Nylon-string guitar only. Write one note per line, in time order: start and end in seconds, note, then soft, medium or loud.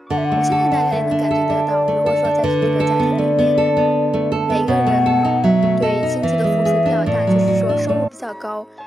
0.10 2.39 D3 soft
0.32 0.64 A3 soft
0.52 0.84 A4 soft
0.71 1.04 D4 soft
0.92 1.23 A3 soft
1.11 1.42 D4 soft
1.31 1.61 A4 soft
1.50 2.10 D4 soft
1.88 2.18 A3 soft
2.06 2.36 A4 soft
2.25 2.43 D4 soft
2.44 4.64 D3 medium
2.62 2.92 A3 soft
2.80 3.11 A4 soft
2.99 3.30 B3 soft
3.18 3.49 A3 soft
3.39 3.68 B3 soft
3.58 3.87 A4 soft
3.77 4.35 B3 soft
4.14 4.43 A3 soft
4.32 4.61 A4 soft
4.50 4.68 B3 soft
4.68 6.20 B2 medium
4.87 5.17 A3 soft
5.06 5.36 A4 soft
5.25 5.55 D#4 soft
5.44 5.75 F#3 soft
5.63 5.95 A3 soft
5.82 6.15 A4 soft
6.03 6.23 D#4 soft
6.23 7.05 E3 soft
6.44 6.78 G#3 soft
6.65 6.99 G#4 soft
6.86 7.07 D4 soft
7.06 8.09 A2 soft
7.27 7.61 F#3 soft
7.48 7.81 F#4 soft
7.69 8.02 D4 soft
7.89 8.09 A3 soft